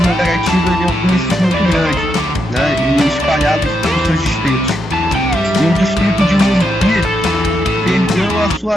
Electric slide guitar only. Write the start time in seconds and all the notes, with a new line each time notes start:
0.06 G5
0.49 A5
1.32 D5
1.44 C5
1.54 D5
1.65 C5
1.75 D5
1.86 C5
1.97 A4
2.60 E5
3.01 D5
3.24 D5
3.66 C5
3.87 C5
4.93 A5
5.15 G5
5.35 E5
6.21 D5
6.42 D5
6.62 C5
6.83 C5
7.05 A4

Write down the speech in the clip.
Mangaratiba ele é um município muito grande, né? E espalhado por seus distritos. E o distrito de Muriqui perdeu a sua